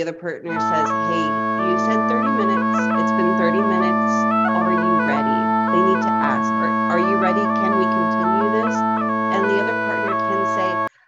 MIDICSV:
0, 0, Header, 1, 2, 480
1, 0, Start_track
1, 0, Key_signature, 3, "major"
1, 0, Tempo, 681818
1, 634, Time_signature, 4, 2, 24, 8
1, 7656, End_track
2, 0, Start_track
2, 0, Title_t, "Bagpipes"
2, 0, Program_c, 0, 109
2, 345, Note_on_c, 0, 45, 89
2, 345, Note_on_c, 0, 57, 89
2, 345, Note_on_c, 0, 71, 62
2, 396, Note_off_c, 0, 71, 0
2, 396, Note_on_c, 0, 69, 82
2, 603, Note_off_c, 0, 69, 0
2, 603, Note_on_c, 0, 76, 92
2, 634, Note_off_c, 0, 76, 0
2, 634, Note_on_c, 0, 73, 92
2, 1120, Note_off_c, 0, 73, 0
2, 1120, Note_on_c, 0, 74, 89
2, 1569, Note_off_c, 0, 74, 0
2, 1569, Note_on_c, 0, 76, 95
2, 1593, Note_off_c, 0, 76, 0
2, 1593, Note_on_c, 0, 73, 95
2, 1685, Note_off_c, 0, 73, 0
2, 1685, Note_on_c, 0, 74, 70
2, 1713, Note_off_c, 0, 74, 0
2, 1713, Note_on_c, 0, 73, 89
2, 1807, Note_off_c, 0, 73, 0
2, 1807, Note_on_c, 0, 71, 68
2, 1842, Note_off_c, 0, 71, 0
2, 1842, Note_on_c, 0, 73, 103
2, 1931, Note_off_c, 0, 73, 0
2, 1931, Note_on_c, 0, 76, 84
2, 1962, Note_off_c, 0, 76, 0
2, 1962, Note_on_c, 0, 71, 84
2, 2046, Note_on_c, 0, 76, 94
2, 2047, Note_off_c, 0, 71, 0
2, 2075, Note_off_c, 0, 76, 0
2, 2075, Note_on_c, 0, 73, 94
2, 2526, Note_off_c, 0, 73, 0
2, 2526, Note_on_c, 0, 74, 76
2, 2559, Note_off_c, 0, 74, 0
2, 2559, Note_on_c, 0, 73, 95
2, 2678, Note_off_c, 0, 73, 0
2, 2678, Note_on_c, 0, 74, 96
2, 3036, Note_off_c, 0, 74, 0
2, 3036, Note_on_c, 0, 76, 100
2, 3132, Note_off_c, 0, 76, 0
2, 3132, Note_on_c, 0, 78, 102
2, 3157, Note_off_c, 0, 78, 0
2, 3157, Note_on_c, 0, 73, 102
2, 3248, Note_off_c, 0, 73, 0
2, 3248, Note_on_c, 0, 74, 75
2, 3274, Note_off_c, 0, 74, 0
2, 3274, Note_on_c, 0, 73, 104
2, 3363, Note_off_c, 0, 73, 0
2, 3363, Note_on_c, 0, 71, 68
2, 3398, Note_off_c, 0, 71, 0
2, 3398, Note_on_c, 0, 73, 93
2, 3515, Note_off_c, 0, 73, 0
2, 3515, Note_on_c, 0, 71, 100
2, 3612, Note_off_c, 0, 71, 0
2, 3612, Note_on_c, 0, 73, 91
2, 3636, Note_off_c, 0, 73, 0
2, 3636, Note_on_c, 0, 69, 91
2, 3998, Note_off_c, 0, 69, 0
2, 3998, Note_on_c, 0, 73, 97
2, 4188, Note_off_c, 0, 73, 0
2, 4188, Note_on_c, 0, 71, 61
2, 4236, Note_off_c, 0, 71, 0
2, 4236, Note_on_c, 0, 69, 80
2, 4389, Note_off_c, 0, 69, 0
2, 4389, Note_on_c, 0, 76, 70
2, 4419, Note_off_c, 0, 76, 0
2, 4419, Note_on_c, 0, 74, 70
2, 4471, Note_off_c, 0, 74, 0
2, 4471, Note_on_c, 0, 73, 96
2, 4953, Note_off_c, 0, 73, 0
2, 4953, Note_on_c, 0, 74, 97
2, 5085, Note_off_c, 0, 74, 0
2, 5085, Note_on_c, 0, 76, 72
2, 5120, Note_off_c, 0, 76, 0
2, 5120, Note_on_c, 0, 74, 99
2, 5245, Note_off_c, 0, 74, 0
2, 5245, Note_on_c, 0, 73, 68
2, 5278, Note_off_c, 0, 73, 0
2, 5278, Note_on_c, 0, 74, 100
2, 5438, Note_off_c, 0, 74, 0
2, 5438, Note_on_c, 0, 73, 96
2, 5798, Note_off_c, 0, 73, 0
2, 5798, Note_on_c, 0, 69, 76
2, 5919, Note_off_c, 0, 69, 0
2, 5919, Note_on_c, 0, 73, 92
2, 6077, Note_off_c, 0, 73, 0
2, 6077, Note_on_c, 0, 76, 62
2, 6104, Note_off_c, 0, 76, 0
2, 6104, Note_on_c, 0, 71, 62
2, 6158, Note_off_c, 0, 71, 0
2, 6158, Note_on_c, 0, 69, 77
2, 6317, Note_off_c, 0, 69, 0
2, 6317, Note_on_c, 0, 76, 68
2, 6345, Note_off_c, 0, 76, 0
2, 6345, Note_on_c, 0, 74, 68
2, 6399, Note_off_c, 0, 74, 0
2, 6399, Note_on_c, 0, 73, 93
2, 6641, Note_off_c, 0, 73, 0
2, 6641, Note_on_c, 0, 71, 85
2, 7099, Note_off_c, 0, 71, 0
2, 7099, Note_on_c, 0, 76, 85
2, 7125, Note_off_c, 0, 76, 0
2, 7125, Note_on_c, 0, 73, 85
2, 7656, Note_off_c, 0, 45, 0
2, 7656, Note_off_c, 0, 57, 0
2, 7656, Note_off_c, 0, 73, 0
2, 7656, End_track
0, 0, End_of_file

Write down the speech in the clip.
other partner says hey you said 30 minutes. It's been 30 minutes. Are you ready? They need to mm-hmm. ask are, are you ready? Can we continue this? And the other partner can say